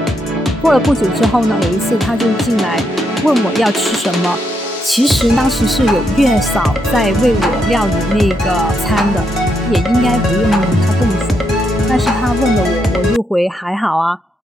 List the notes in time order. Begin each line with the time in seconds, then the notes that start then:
Already playing: E3 A3 D4 E4 A4 B4 D5 E5, riser
0.00 F#4 A4 D5 E5
0.07 E4, kick, snare, closed hi-hat
0.18 A3 D4 E4 B4 G#5, closed hi-hat
0.26 A4, closed hi-hat
0.36 E3 D4 F#4 A4 B4 E5
0.46 A3 D4 E4 B4 E5, kick, snare, closed hi-hat
0.64 E3 A3 D4 E4 F#4 A4 B4 D5 E5, closed hi-hat
0.76 B4
0.85 kick, snare, closed hi-hat
0.94 E3 A3 D4 E4 F#4 A4 B4 D5 E5 F#5, closed hi-hat
1.04 E4, closed hi-hat
1.14 A3 D4 E4 B4 E5
1.22 E3 D4 F#4 A4 E5, kick, snare, closed hi-hat
1.34 B4
1.43 A3 D4 E4 B4 E5, closed hi-hat
1.52 E3 D4 F#4 A4 D5 E5
1.62 E4, kick, snare, closed hi-hat
1.72 A3 D4 E4 B4 G#5, closed hi-hat
1.81 A4, closed hi-hat
1.91 F#3 C#4 G#4 A4 B4 E5
2.01 A3 E4 F#4 C#5 E5, kick, snare, closed hi-hat
2.19 F#3 A3 C#4 E4 F#4 G#4 A4 C#5 E5, snare, closed hi-hat
2.30 A4
2.39 kick, snare, closed hi-hat
2.49 F#3 A3 C#4 E4 F#4 G#4 A4 C#5 E5 F#5, closed hi-hat
2.59 E4, snare, closed hi-hat
2.69 A3 E4 F#4 C#5 E5
2.77 F#3 C#4 F#4 G#4 A4 E5, kick, snare, closed hi-hat
2.89 A4
2.97 A3 E4 F#4 C#5 E5, snare, closed hi-hat
3.07 F#3 C#4 A4 C#5 E5 G#5
3.17 E4, kick, snare, closed hi-hat
3.27 A3 E4 F#4 C#5 G#5, closed hi-hat
3.36 F#4, snare, closed hi-hat
3.46 F#3 C#4 G#4 A4 E5
3.55 A3 E4 F#4 C#5 E5, kick, snare, closed hi-hat
3.66 snare
3.74 F#3 A3 C#4 E4 F#4 G#4 A4 C#5 E5, snare, closed hi-hat
3.85 A4, snare
3.94 kick, snare, closed hi-hat
4.04 F#3 A3 C#4 E4 F#4 G#4 A4 C#5 E5 F#5, snare, closed hi-hat
4.14 E4, snare, closed hi-hat
4.24 A3 E4 F#4 C#5 E5, snare
4.32 F#3 C#4 G#4 A4 E5
4.62 F#3 C#4 G#4 A4 E5
5.01 E3 D4 F#4 A4 E5
5.10 E1 D3 A3 D4 E4 B4 E5, kick, closed hi-hat, crash, impact
5.21 cross-stick
5.30 E1 A3 D4 E4 A4 B4 D5 A5, closed hi-hat
5.40 B4, closed hi-hat
5.45 closed hi-hat
5.49 closed hi-hat
5.60 E1 A3 D4 E4 B4 D5 F#5, closed hi-hat
5.64 closed hi-hat
5.68 E4, closed hi-hat
5.79 E1 A3 D4 E4 B4 E5
5.88 A4 A5, clap, closed hi-hat
5.98 B4
6.07 E1 A3 D4 E4 B4 E5, closed hi-hat
6.18 D5, closed hi-hat
6.22 closed hi-hat
6.26 E4 F#5, closed hi-hat
6.37 E1 A3 D4 E4 B4 G#5, closed hi-hat
6.46 A4 E5, closed hi-hat
6.56 B4
6.65 E1 A3 D4 E4 B4 E5, kick, closed hi-hat
6.76 cross-stick
6.84 E1 A3 D4 E4 A4 B4 C#5 D5, closed hi-hat
6.95 B4 C#5, closed hi-hat
6.99 closed hi-hat
7.04 closed hi-hat
7.14 E1 A3 D4 E4 B4 D5 F#5, closed hi-hat
7.19 closed hi-hat
7.23 E4, closed hi-hat
7.34 E1 A3 D4 E4 B4 E5
7.43 A4, clap, closed hi-hat
7.53 B4, cross-stick
7.62 E1 A3 D4 E4 B4 E5, closed hi-hat
7.72 D5, closed hi-hat
7.77 closed hi-hat
7.81 E4, closed hi-hat
7.92 E1 A3 D4 E4 B4 G#5, closed hi-hat
8.01 A4, closed hi-hat
8.11 B4, cross-stick
8.20 F#1 E3 A3 E4 F#4 C#5 E5, kick, closed hi-hat
8.31 cross-stick
8.39 F#1 A3 E4 F#4 C#5 E5 A5, closed hi-hat
8.50 A4, closed hi-hat
8.55 closed hi-hat
8.59 closed hi-hat
8.69 F#1 A3 E4 F#4 C#5 F#5, closed hi-hat
8.74 closed hi-hat
8.78 E4, closed hi-hat
8.89 F#1 A3 E4 F#4 C#5 E5
8.97 F#4 A5, clap, closed hi-hat
9.08 A4
9.17 F#1 A3 E4 F#4 C#5 E5, closed hi-hat
9.27 C#5, closed hi-hat
9.32 closed hi-hat
9.36 E4 F#5, closed hi-hat
9.47 F#1 A3 E4 F#4 C#5 G#5, closed hi-hat
9.56 F#4, closed hi-hat
9.66 A4
9.75 F#1 A3 E4 F#4 C#5 E5 F#5, kick, closed hi-hat
9.85 cross-stick
9.94 F#1 A3 E4 F#4 C#5 E5, closed hi-hat
10.05 A4, closed hi-hat
10.09 closed hi-hat
10.14 closed hi-hat
10.24 F#1 A3 E4 F#4 C#5 F#5, closed hi-hat
10.29 closed hi-hat
10.33 E4, closed hi-hat
10.43 F#1 A3 E4 F#4 C#5 E5
10.52 F#4, clap, closed hi-hat
10.63 A4, cross-stick
10.72 F#2 A3 E4 F#4 C#5 E5, closed hi-hat
10.82 C#5, closed hi-hat
10.87 closed hi-hat
10.91 E4, closed hi-hat
11.01 A1 A3 E4 G#4 C#5 G#5, closed hi-hat
11.10 C#3 G#4 G#5, closed hi-hat
11.21 A4, cross-stick
11.30 A1 A3 E4 G#4 C#5 E5, kick, closed hi-hat, ride
11.40 cross-stick
11.49 A1 A3 E4 G#4 C#5 E5 A5, closed hi-hat
11.60 A4, closed hi-hat
11.64 closed hi-hat
11.68 closed hi-hat
11.79 A1 A3 E4 G#4 C#5 F#5, closed hi-hat
11.83 closed hi-hat
11.88 E4, closed hi-hat
11.98 A1 A3 E4 G#4 C#5 E5
12.07 G#4 A5, clap, closed hi-hat, ride
12.18 A4
12.26 A1 A3 E4 G#4 C#5 E5, closed hi-hat
12.37 C#5, closed hi-hat
12.41 closed hi-hat
12.46 E4 F#5, closed hi-hat
12.56 A1 A3 E4 G#4 C#5 G#5, closed hi-hat
12.65 G#4 E5, closed hi-hat
12.76 A4
12.84 A1 A3 E4 G#4 C#5 E5, kick, closed hi-hat, ride
12.95 cross-stick
13.04 A1 A3 E4 G#4 C#5 E5, closed hi-hat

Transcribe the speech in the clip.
过了不久之后呢，有一次他就进来问我要吃什么。其实当时是有月嫂在为我料理那个餐的，也应该不用他动手。但是他问了我，我就回还好啊，